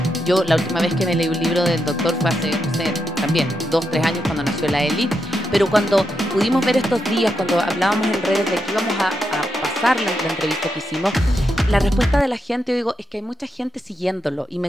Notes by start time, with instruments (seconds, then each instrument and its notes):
Already playing: synth drone E3 B3, riser
0.05 synth arpeggio sound E3, closed hi-hat
0.15 synth arpeggio sound B3, open hi-hat
0.26 synth arpeggio sound G3, closed hi-hat
0.36 synth arpeggio sound E4, closed hi-hat
0.48 closed hi-hat, mid tom
0.58 synth arpeggio sound E3, snare, open hi-hat
0.69 synth arpeggio sound B3, closed hi-hat
0.80 synth arpeggio sound G3, snare, closed hi-hat
0.91 synth arpeggio sound E4, closed hi-hat, mid tom
1.01 open hi-hat
1.13 synth arpeggio sound E3, closed hi-hat
1.23 synth arpeggio sound B3, closed hi-hat
1.34 synth arpeggio sound G3, closed hi-hat
1.44 synth arpeggio sound E4, snare, open hi-hat
1.56 closed hi-hat
1.66 synth arpeggio sound E3, snare, closed hi-hat, mid tom
1.77 synth arpeggio sound B3, closed hi-hat
1.88 synth arpeggio sound G3, open hi-hat
1.99 synth arpeggio sound E4, snare, closed hi-hat
2.09 closed hi-hat
2.21 synth arpeggio sound E3, closed hi-hat, mid tom
2.31 synth arpeggio sound B3, snare, open hi-hat
2.42 synth arpeggio sound G3, closed hi-hat
2.52 synth arpeggio sound E4, snare, closed hi-hat
2.64 closed hi-hat, mid tom
2.74 synth arpeggio sound E3, open hi-hat
2.85 synth arpeggio sound B3, snare, closed hi-hat
2.96 synth arpeggio sound G3, closed hi-hat
3.07 synth arpeggio sound E4, closed hi-hat
3.17 snare, open hi-hat
3.29 synth arpeggio sound E3, closed hi-hat
3.39 synth arpeggio sound B3, snare, closed hi-hat, mid tom
3.50 synth arpeggio sound G3, closed hi-hat
3.60 synth arpeggio sound E4, open hi-hat
3.72 closed hi-hat
3.82 synth arpeggio sound E3, closed hi-hat
3.93 synth arpeggio sound B3, closed hi-hat, mid tom
4.03 synth arpeggio sound G3, snare, open hi-hat
4.15 synth arpeggio sound E4, closed hi-hat
4.25 synth arpeggio sound F3, kick, snare, closed hi-hat
4.36 synth arpeggio sound D4, closed hi-hat, mid tom
4.47 synth arpeggio sound G#3, snare, open hi-hat
4.58 synth arpeggio sound F4, closed hi-hat
4.68 kick, snare, closed hi-hat
4.79 synth arpeggio sound F3, closed hi-hat
4.90 synth arpeggio sound D4, snare, open hi-hat
5.01 synth arpeggio sound G#3, closed hi-hat
5.11 synth arpeggio sound F3, kick, snare, closed hi-hat, mid tom
5.23 synth arpeggio sound D4, closed hi-hat
5.33 synth arpeggio sound G#3, snare, open hi-hat
5.44 synth arpeggio sound F4, closed hi-hat
5.54 kick, snare, closed hi-hat
5.66 synth arpeggio sound F3, closed hi-hat, mid tom
5.76 synth arpeggio sound D4, snare, open hi-hat
5.87 synth arpeggio sound G#3, closed hi-hat
5.97 synth arpeggio sound F3, kick, snare, closed hi-hat
6.09 synth arpeggio sound D4, closed hi-hat, mid tom
6.19 synth arpeggio sound G#3, snare, open hi-hat
6.30 synth arpeggio sound F4, closed hi-hat
6.41 kick, snare, closed hi-hat
6.52 synth arpeggio sound F3, closed hi-hat
6.62 synth arpeggio sound D4, snare, open hi-hat
6.74 synth arpeggio sound G#3, closed hi-hat
6.84 synth arpeggio sound F3, kick, snare, closed hi-hat, mid tom
6.95 synth arpeggio sound D4, closed hi-hat
7.05 synth arpeggio sound G#3, snare, open hi-hat
7.17 synth arpeggio sound F4, closed hi-hat
7.27 kick, snare, closed hi-hat
7.38 synth arpeggio sound F3, closed hi-hat, mid tom
7.49 synth arpeggio sound D4, snare, open hi-hat
7.60 synth arpeggio sound G#3, closed hi-hat
7.70 synth arpeggio sound F3, kick, snare, closed hi-hat
7.82 synth arpeggio sound D4, snare, closed hi-hat, mid tom
7.92 synth arpeggio sound G#3, snare, open hi-hat
8.03 synth arpeggio sound F4, snare, closed hi-hat
8.13 synth arpeggio sound F3, kick, snare, closed hi-hat
8.25 synth arpeggio sound D4, snare, closed hi-hat
8.35 synth arpeggio sound G#3, snare, open hi-hat
8.47 synth arpeggio sound F4, snare, closed hi-hat
8.57 synth arpeggio sound F3, kick, snare, closed hi-hat, mid tom
8.68 synth arpeggio sound D4, snare, closed hi-hat
8.78 synth arpeggio sound G#3, snare, open hi-hat
8.90 synth arpeggio sound F4, snare, closed hi-hat
9.00 synth arpeggio sound F3, kick, snare, closed hi-hat
9.11 synth arpeggio sound D4, snare, closed hi-hat, mid tom
9.21 synth arpeggio sound G#3, snare, open hi-hat
9.33 synth arpeggio sound F4, snare, closed hi-hat
9.43 synth arpeggio sound F3, kick, snare, closed hi-hat
9.54 synth arpeggio sound D4, snare, closed hi-hat, mid tom
9.65 synth arpeggio sound F3, snare, open hi-hat
9.76 synth arpeggio sound D4, snare, closed hi-hat
9.86 synth arpeggio sound F3, kick, snare, closed hi-hat
9.98 synth arpeggio sound D4, snare, closed hi-hat
10.08 synth arpeggio sound F3, snare, open hi-hat
10.19 synth arpeggio sound D4, snare, closed hi-hat
10.29 synth arpeggio sound F3, kick, snare, closed hi-hat, mid tom
10.41 synth arpeggio sound D4, snare, closed hi-hat
10.51 synth arpeggio sound F3, snare, open hi-hat
10.62 synth arpeggio sound D4, snare, closed hi-hat
10.94 snare
11.06 snare
11.16 synth drone E3 B3, synth arpeggio sound E3, kick, clap, closed hi-hat, crash, impact
11.27 sub bass E1, synth arpeggio sound B3, closed hi-hat
11.37 sub bass E1, synth arpeggio sound G3, mid tom, open hi-hat
11.49 synth arpeggio sound E4, closed hi-hat
11.59 kick, clap, closed hi-hat
11.70 sub bass E1, synth arpeggio sound E3, closed hi-hat, mid tom
11.80 sub bass E1, synth arpeggio sound B3, open hi-hat
11.92 sub bass E1, synth arpeggio sound G3, closed hi-hat
12.02 synth arpeggio sound E4, kick, clap, closed hi-hat
12.13 sub bass E1, closed hi-hat, mid tom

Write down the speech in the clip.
yo la última vez que me leí un libro del doctor fue hace, no sé, también dos, tres años cuando nació la Eli, pero cuando pudimos ver estos días, cuando hablábamos en redes de que íbamos a, pasar la, entrevista que hicimos, la respuesta de la gente, yo digo, es que hay mucha gente siguiéndolo y me